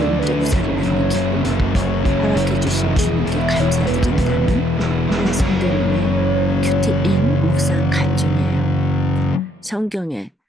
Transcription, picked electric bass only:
0.00 0.22 D2 medium
0.23 0.51 D2 medium
0.53 0.81 F#1 medium
0.85 1.13 F#1 medium
1.14 1.42 F#1 medium
1.45 1.73 F#1 medium
1.75 2.03 F#1 medium
2.06 2.34 F#1 medium
2.35 2.63 F#1 medium
2.66 2.94 F#1 medium
2.97 3.25 E1 medium
3.26 3.55 E1 medium
3.58 3.86 E1 medium
3.89 4.17 E1 medium
4.19 4.47 E1 medium
4.49 4.77 E1 medium
4.80 5.08 E1 medium
5.08 5.37 E1 medium
5.40 9.29 F#1 medium

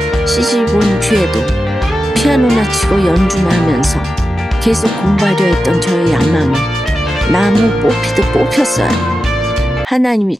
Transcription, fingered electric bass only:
0.13 0.40 D#2 loud
0.67 0.78 D#2 medium
0.80 1.07 A#1 medium
1.14 1.41 D#2 medium
1.49 1.75 G2 medium
1.82 2.09 D#2 medium
2.15 2.42 D2 medium
2.49 2.76 D2 medium
2.83 3.10 D#2 medium
3.36 3.47 D#2 medium
3.50 3.77 A#1 medium
3.84 4.11 D2 medium
4.18 4.45 F2 medium
4.51 muted fingered electric bass stroke soft
4.71 4.82 D#2 medium
5.05 5.16 D#2 medium
5.18 5.45 D#3 medium
5.53 5.80 A#1 medium
6.06 6.17 A#1 medium
6.20 6.47 F2 medium
6.54 6.81 A#1 medium
6.88 7.15 D2 medium
7.21 7.48 A#1 medium
7.55 7.82 A1 medium
7.88 8.15 A1 medium
8.22 8.49 A#1 medium
8.76 8.87 A#1 loud
8.90 9.17 F2 medium
9.24 9.51 A1 medium
9.57 9.85 C2 medium

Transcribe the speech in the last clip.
시집 온 뒤에도 피아노나 치고 연주나 하면서 계속 공부하려 했던 저의 야망이 나무 뽑히듯 뽑혔어요. 하나님이